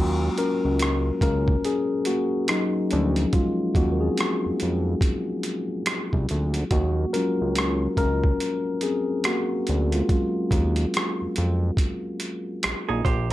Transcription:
0.00 0.30 D#2 loud
0.00 0.55 F#3 soft
0.00 0.55 G#3 soft
0.00 0.16 A#3 medium
0.00 0.38 C#4 soft
0.00 0.56 F4 soft
0.00 0.16 F#4 medium
0.38 1.19 C#4 medium
0.38 1.21 A#4 medium
0.38 closed hi-hat medium
0.65 1.11 C#2 medium
0.79 cross-stick medium
0.79 closed hi-hat medium
1.21 1.56 C#2 medium
1.21 1.62 C#4 medium
1.21 1.61 A#4 medium
1.21 kick medium
1.21 closed hi-hat medium
1.48 kick medium
1.65 1.85 C#4 medium
1.65 1.84 G#4 medium
1.65 closed hi-hat medium
2.05 2.47 A#3 medium
2.05 2.50 F#4 medium
2.05 closed hi-hat medium
2.48 2.69 F#3 medium
2.48 2.68 D#4 medium
2.48 cross-stick medium
2.48 closed hi-hat medium
2.91 3.26 D2 loud
2.91 3.31 F3 soft
2.91 3.30 C#4 medium
2.91 closed hi-hat soft
3.16 closed hi-hat soft
3.33 3.74 G#3 medium
3.33 3.77 F4 medium
3.33 kick loud
3.33 closed hi-hat medium
3.75 4.10 D#2 medium
3.75 4.99 G#3 soft
3.75 3.85 A#3 medium
3.75 4.99 C#4 soft
3.75 4.99 F4 medium
3.75 4.99 F#4 medium
3.75 kick medium
3.75 closed hi-hat medium
3.92 4.01 A#4 medium
4.00 5.67 C4 medium
4.00 5.66 G#4 medium
4.17 cross-stick medium
4.17 closed hi-hat medium
4.46 4.52 F2 soft
4.60 4.95 F2 medium
4.60 closed hi-hat medium
5.01 kick medium
5.01 closed hi-hat medium
5.43 closed hi-hat medium
5.86 cross-stick medium
5.86 closed hi-hat medium
6.13 6.27 C2 medium
6.13 kick medium
6.29 6.64 D2 medium
6.29 closed hi-hat medium
6.54 closed hi-hat soft
6.71 7.06 D#2 loud
6.71 6.92 A#3 medium
6.71 6.90 F#4 medium
6.71 kick medium
6.71 closed hi-hat medium
7.13 10.09 F#3 medium
7.13 9.93 G#3 soft
7.13 7.95 C#4 medium
7.13 9.92 F4 soft
7.13 7.96 A#4 medium
7.13 closed hi-hat medium
7.41 7.88 C#2 medium
7.55 cross-stick medium
7.55 closed hi-hat medium
7.97 8.32 C#2 medium
7.97 8.79 C#4 medium
7.97 8.85 A#4 medium
7.97 kick medium
7.97 closed hi-hat medium
8.24 kick medium
8.40 closed hi-hat medium
8.81 9.23 C4 medium
8.81 9.26 G#4 medium
8.81 closed hi-hat medium
9.24 9.90 A#3 medium
9.24 9.95 F#4 medium
9.24 cross-stick loud
9.24 closed hi-hat medium
9.67 10.02 D2 medium
9.67 closed hi-hat medium
9.92 10.10 G#3 medium
9.92 10.10 F4 medium
9.92 closed hi-hat soft
10.09 11.33 F#3 soft
10.09 11.33 G#3 soft
10.09 11.33 C#4 soft
10.09 11.33 F4 medium
10.09 kick medium
10.09 closed hi-hat medium
10.51 10.86 D#2 medium
10.51 kick medium
10.51 closed hi-hat medium
10.76 closed hi-hat soft
10.94 cross-stick medium
10.94 closed hi-hat medium
11.22 11.28 F2 soft
11.36 11.71 F2 medium
11.36 closed hi-hat medium
11.77 kick medium
11.77 closed hi-hat medium
12.20 closed hi-hat medium
12.63 12.74 A#1 soft
12.63 cross-stick loud
12.63 closed hi-hat medium
12.89 13.03 A#1 medium
12.89 13.04 D#4 medium
12.89 13.04 G#4 medium
13.05 13.32 A#1 loud
13.05 13.30 G4 medium
13.05 13.29 C5 medium
13.05 kick medium
13.05 closed hi-hat soft

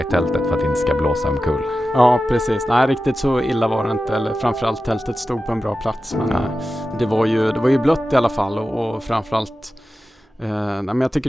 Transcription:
0.00 0.11 E4 soft
0.00 0.13 G4 medium
0.00 0.12 A4 soft
0.09 6.09 G2 soft
0.09 6.10 D3 soft
0.09 6.10 B3 soft
0.09 6.11 E4 soft
0.09 1.42 B4 loud
0.14 6.12 A4 soft
1.40 2.86 A4 medium
2.84 2.89 F#4 soft
2.84 5.57 G4 medium
3.70 4.14 B4 soft
4.05 4.60 D5 soft
4.41 5.22 E5 soft
4.90 5.62 F#5 soft
5.37 5.84 G5 soft
5.74 6.33 A5 soft
6.11 9.62 G2 medium
6.11 9.64 D3 medium
6.11 9.63 B3 soft
6.11 9.64 E4 soft
6.11 9.66 A4 medium
6.16 9.64 D4 medium

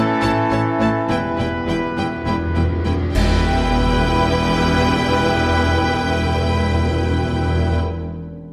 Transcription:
0.00 2.83 E3 loud
0.00 1.10 A3 loud
0.00 1.06 C#4 loud
0.00 2.82 E4 loud
0.00 1.05 A4 medium
0.21 0.31 A1 loud
0.21 0.30 A2 medium
0.21 0.29 E4 medium
0.21 0.30 C#5 medium
0.21 0.30 A5 medium
0.51 0.59 A1 medium
0.51 0.59 A2 medium
0.51 0.59 E4 medium
0.51 0.59 C#5 medium
0.51 0.60 A5 medium
0.79 0.88 A1 medium
0.79 0.87 A2 medium
0.79 0.88 E4 medium
0.79 0.88 C#5 medium
0.79 0.89 A5 medium
1.08 1.17 E1 medium
1.08 1.15 E2 soft
1.08 1.18 E2 medium
1.08 2.87 G3 medium
1.08 2.82 B3 medium
1.08 1.17 E4 medium
1.08 1.17 B4 medium
1.08 2.83 B4 medium
1.08 1.18 G5 medium
1.17 1.23 E2 soft
1.24 1.30 E2 soft
1.31 1.37 E2 medium
1.38 1.48 E1 medium
1.38 1.45 E2 medium
1.38 1.47 E2 medium
1.38 1.46 E4 medium
1.38 1.46 B4 medium
1.38 1.47 G5 medium
1.47 1.53 E2 medium
1.54 1.61 E2 medium
1.62 1.68 E2 medium
1.67 1.77 E1 medium
1.67 1.77 E2 medium
1.67 1.75 E4 medium
1.67 1.76 B4 medium
1.67 1.77 G5 medium
1.78 1.84 E2 medium
1.85 1.92 E2 medium
1.93 1.99 E2 medium
1.93 2.05 B4 medium
1.97 2.05 E1 medium
1.97 2.06 E2 medium
1.97 2.07 E2 medium
1.97 2.06 E4 medium
1.97 2.06 G5 medium
2.09 2.15 E2 medium
2.16 2.22 E2 medium
2.23 2.34 E1 medium
2.23 2.29 E2 medium
2.23 2.35 E2 medium
2.23 2.34 E4 medium
2.23 2.35 B4 medium
2.23 2.35 G5 medium
2.30 2.36 E2 medium
2.38 2.45 E2 medium
2.46 2.52 E2 loud
2.54 2.64 E1 medium
2.54 2.60 E2 loud
2.54 2.64 E2 medium
2.54 2.63 E4 medium
2.54 2.64 B4 medium
2.54 2.63 G5 medium
2.62 2.68 E2 medium
2.70 2.76 E2 loud
2.77 2.84 E2 loud
2.85 2.93 E1 medium
2.85 2.92 E2 loud
2.85 2.94 E2 medium
2.85 2.93 E4 medium
2.85 2.93 B4 medium
2.85 2.93 G5 medium
2.93 2.99 E2 loud
3.01 3.08 E2 loud
3.14 7.78 E1 loud
3.14 3.22 E2 medium
3.14 7.78 E2 medium
3.14 7.77 E3 loud
3.14 7.78 G3 loud
3.14 7.79 B3 medium
3.14 7.78 E4 medium
3.14 7.78 B4 medium
3.14 7.77 G5 loud
3.14 concert bass drum medium
3.14 crash medium
3.22 3.30 E2 medium
3.30 3.37 E2 medium
3.37 3.44 E2 loud
3.44 3.52 E2 medium
3.52 3.59 E2 medium
3.60 3.67 E2 loud
3.67 3.75 E2 medium
3.75 3.82 E2 loud
3.82 3.89 E2 medium
3.89 3.96 E2 loud
3.96 4.04 E2 medium
4.04 4.12 E2 loud
4.12 4.20 E2 medium
4.20 4.27 E2 loud
4.27 4.34 E2 loud
4.34 4.42 E2 loud
4.42 4.49 E2 medium
4.49 4.56 E2 medium
4.56 4.64 E2 medium
4.64 4.70 E2 loud
4.70 4.78 E2 medium
4.78 4.85 E2 medium
4.85 4.93 E2 medium
4.93 5.00 E2 loud
5.00 5.07 E2 medium
5.07 5.15 E2 loud
5.15 5.22 E2 medium
5.22 5.30 E2 loud
5.30 5.36 E2 medium
5.36 5.44 E2 loud
5.44 5.51 E2 medium
5.51 5.58 E2 loud
5.58 5.65 E2 medium
5.65 5.72 E2 loud
5.72 5.79 E2 medium
5.79 5.86 E2 loud
5.87 5.94 E2 medium
5.94 6.02 E2 loud
6.02 6.09 E2 medium
6.09 6.16 E2 loud
6.16 6.24 E2 medium
6.24 6.31 E2 loud
6.31 6.38 E2 medium
6.38 6.45 E2 loud
6.45 6.52 E2 loud
6.52 6.59 E2 loud
6.60 6.67 E2 loud
6.67 6.74 E2 loud
6.74 6.81 E2 loud
6.81 6.89 E2 medium
6.89 6.96 E2 loud
6.96 7.02 E2 loud
7.02 7.10 E2 medium
7.10 7.17 E2 loud
7.17 7.25 E2 medium
7.25 7.32 E2 loud
7.33 7.40 E2 loud
7.40 7.47 E2 loud
7.47 7.54 E2 medium
7.54 7.62 E2 loud
7.62 7.68 E2 medium
7.68 7.76 E2 loud
7.76 7.83 E2 medium

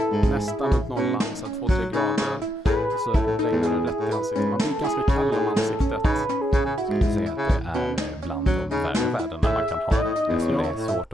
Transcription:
0.00 0.37 E4 medium
0.00 0.25 A4 medium
0.12 0.49 G#2 medium
0.23 0.72 G#4 medium
0.23 kick medium
0.23 closed hi-hat medium
0.47 0.85 E4 medium
0.47 closed hi-hat medium
0.60 0.79 C#3 medium
0.72 kick loud
0.72 closed hi-hat medium
0.96 1.15 B2 medium
0.96 1.15 C#4 medium
0.96 closed hi-hat medium
1.20 1.39 D#4 medium
1.20 snare loud
1.20 closed hi-hat medium
1.45 1.83 C#4 medium
1.45 closed hi-hat soft
1.69 1.88 F#3 medium
1.69 kick medium
1.69 closed hi-hat medium
1.93 2.12 C#3 medium
1.93 2.31 D#4 medium
1.93 closed hi-hat medium
2.17 2.36 C#3 medium
2.17 snare medium
2.17 closed hi-hat medium
2.41 2.60 E4 medium
2.41 closed hi-hat medium
2.65 2.84 A2 medium
2.65 3.04 G#4 medium
2.65 3.16 B4 loud
2.65 kick medium
2.65 closed hi-hat medium
2.90 closed hi-hat soft
3.14 3.24 A2 medium
3.14 3.33 E4 medium
3.14 3.63 A4 loud
3.14 kick medium
3.14 closed hi-hat medium
3.27 3.36 A2 medium
3.39 3.76 D#4 medium
3.39 closed hi-hat medium
3.51 3.88 E2 medium
3.63 4.14 G#4 medium
3.63 closed hi-hat medium
3.87 4.25 E4 medium
3.87 closed hi-hat medium
3.99 4.18 A2 medium
4.11 4.62 B4 medium
4.11 closed hi-hat medium
4.35 4.54 G#2 medium
4.35 4.73 C#4 medium
4.35 closed hi-hat soft
4.59 4.84 A4 medium
4.59 snare loud
4.59 closed hi-hat medium
4.83 5.02 E4 medium
4.83 5.59 G#4 loud
4.83 snare soft
4.83 closed hi-hat medium
5.08 5.27 C#3 medium
5.08 5.27 C#4 medium
5.08 kick medium
5.08 closed hi-hat medium
5.32 5.50 A2 medium
5.32 5.69 D#4 medium
5.32 closed hi-hat medium
5.56 5.75 A2 medium
5.56 6.07 A4 medium
5.56 snare medium
5.56 closed hi-hat medium
5.80 5.99 C#4 medium
5.80 kick medium
5.80 closed hi-hat medium
6.04 6.23 C#3 medium
6.04 6.23 D#4 medium
6.04 6.43 B4 loud
6.04 kick medium
6.04 closed hi-hat medium
6.29 6.67 C#4 medium
6.29 snare soft
6.29 closed hi-hat medium
6.41 6.79 G#4 medium
6.53 6.62 C#3 medium
6.53 kick medium
6.53 closed hi-hat medium
6.65 6.75 C#3 medium
6.77 7.15 E4 medium
6.77 7.03 F#4 medium
6.77 closed hi-hat medium
6.89 7.27 G#2 medium
7.01 7.50 E4 medium
7.01 kick loud
7.01 closed hi-hat medium
7.26 7.63 E4 medium
7.26 closed hi-hat medium
7.38 7.56 C#3 medium
7.50 kick medium
7.50 closed hi-hat medium
7.74 7.93 B2 medium
7.74 7.93 C#4 medium
7.74 closed hi-hat soft
7.98 8.17 D#4 medium
7.98 snare loud
7.98 closed hi-hat medium
8.22 8.60 C#4 medium
8.22 closed hi-hat soft
8.46 8.65 F#3 medium
8.46 kick medium
8.46 closed hi-hat medium
8.70 8.89 C#3 medium
8.70 9.08 D#4 medium
8.70 closed hi-hat medium
8.94 9.13 B2 medium
8.94 snare medium
8.94 closed hi-hat medium
9.19 9.38 E4 medium
9.19 closed hi-hat medium
9.42 9.62 A2 medium
9.42 9.81 G#4 medium
9.42 9.89 E5 loud
9.42 kick loud
9.42 closed hi-hat medium
9.67 closed hi-hat medium
9.91 10.01 A2 medium
9.91 10.10 E4 medium
9.91 10.42 D#5 loud
9.91 kick medium
9.91 snare soft
9.91 closed hi-hat medium
10.04 10.13 A2 medium
10.15 10.53 D#4 medium
10.15 closed hi-hat medium
10.28 10.65 E2 medium
10.39 10.90 C#5 medium
10.39 closed hi-hat medium
10.63 11.02 E4 medium
10.63 closed hi-hat medium
10.76 10.95 A2 medium
10.88 11.04 E5 medium
10.88 closed hi-hat medium

